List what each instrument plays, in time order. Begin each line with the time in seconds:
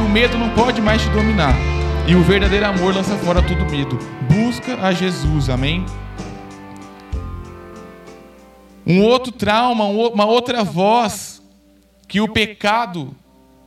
Already playing: fingered electric bass F1, steel-string acoustic guitar F3 A3 C4 G4, overdriven electric guitar A3, grand piano C4 G4 A4, clean electric guitar E4, accordion A4 G5 A5
0.24 steel-string acoustic guitar F3 A3 C4 G4, clean electric guitar F4, ride
0.55 steel-string acoustic guitar F3 A3 C4 G4, grand piano C4 F4 G4 B4, snare, ride
0.86 fingered electric bass D2, overdriven electric guitar F3, clean electric guitar G4, ride
1.17 steel-string acoustic guitar A3 C4 G4, clean electric guitar A4, ride
1.47 fingered electric bass D2, steel-string acoustic guitar F3 A3 C4 G4, grand piano C4 F4 G4 A4, clean electric guitar F4, kick, ride
1.79 overdriven electric guitar A3, ride
1.90 clean electric guitar E4
2.10 steel-string acoustic guitar F3 A3 C4 G4, clean electric guitar F4, ride
2.42 steel-string acoustic guitar F3 A3 C4 G4, grand piano C4 F4 G4 A4, clean electric guitar G4, kick, snare
2.74 overdriven electric guitar F3, snare
2.91 snare
3.04 steel-string acoustic guitar A3 C4 G4, snare
3.22 snare
3.36 fingered electric bass D2, steel-string acoustic guitar D3 A3 E4 F#4, clean electric guitar C5, kick, closed hi-hat
3.68 overdriven electric guitar F#3, closed hi-hat
3.98 steel-string acoustic guitar D3 A3 E4 F#4, closed hi-hat
4.30 steel-string acoustic guitar D3, overdriven electric guitar E4, clean electric guitar A#4, snare, closed hi-hat
4.62 overdriven electric guitar D4, clean electric guitar F4, closed hi-hat
4.93 steel-string acoustic guitar E4, clean electric guitar G4, closed hi-hat
4.97 steel-string acoustic guitar A3
5.24 fingered electric bass G1, steel-string acoustic guitar G2 D3 G3 B3 D4 G4, kick, closed hi-hat
5.55 overdriven electric guitar D3, closed hi-hat
5.86 steel-string acoustic guitar G3 B3 D4 G4, closed hi-hat
6.17 steel-string acoustic guitar G2 D3 G3 B3 D4 G4, snare, closed hi-hat
6.50 overdriven electric guitar D4, closed hi-hat
6.79 steel-string acoustic guitar G3 B3 D4 G4, closed hi-hat
7.11 fingered electric bass F1, steel-string acoustic guitar F3 A3 C4 G4, kick, closed hi-hat
7.43 overdriven electric guitar A3, closed hi-hat
7.73 steel-string acoustic guitar F3 A3 C4 G4, closed hi-hat
8.05 steel-string acoustic guitar F3 A3 C4 G4, cross-stick, closed hi-hat
8.36 overdriven electric guitar C4, closed hi-hat
8.66 steel-string acoustic guitar A3 C4 G4, closed hi-hat
8.97 fingered electric bass C2, steel-string acoustic guitar F3 A3 C4 G4, kick, closed hi-hat
9.02 clean electric guitar C5
9.30 overdriven electric guitar A3, closed hi-hat
9.61 steel-string acoustic guitar F3 A3 C4, kick, closed hi-hat
9.65 steel-string acoustic guitar G4
9.93 steel-string acoustic guitar F3 A3 C4 G4, snare
9.97 clean electric guitar C5
10.11 snare
10.24 overdriven electric guitar C4, clean electric guitar F4, high tom
10.41 mid tom
10.54 steel-string acoustic guitar A3 C4 G4, clean electric guitar F4, mid tom
10.72 floor tom